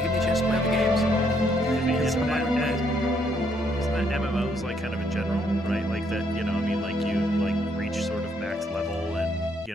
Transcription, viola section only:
X:1
M:4/4
L:1/8
Q:1/4=48
K:Ephr
V:1 name="Viola section"
c d c A B G F2 | E6- E z |]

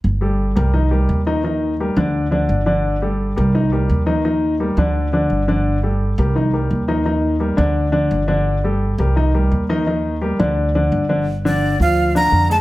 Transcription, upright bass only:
X:1
M:4/4
L:1/8
Q:1/4=171
K:Gm
V:1 name="Upright bass" clef=bass
G,,,3 C,,3 E,,2- | E,,3 D,,3 G,,,2- | G,,,3 C,,3 E,,2- | E,,3 D,,3 G,,,2- |
G,,,3 C,,3 E,,2- | E,,3 D,,3 G,,,2- | G,,,3 C,,3 E,,2- | E,,3 D,,3 G,,,2- |
G,,,3 D,,3 F,,2 |]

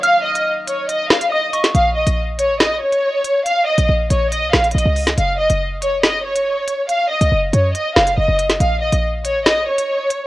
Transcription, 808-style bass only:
X:1
M:4/4
L:1/16
Q:1/4=140
K:Bbm
V:1 name="808-style bass" clef=bass
z16 | B,,,3 B,,,4 =A,,,3/2 B,,,3/2 z6 | z3 B,,, B,,,2 B,,,3 C,, B,,,2 B,,, D,,3 | G,,,3 G,,,12 z |
z3 D,, G,,,2 G,,2 z2 G,,,2 G,,, G,,,3 | B,,,3 B,,,4 =A,,,3/2 B,,,3/2 z6 |]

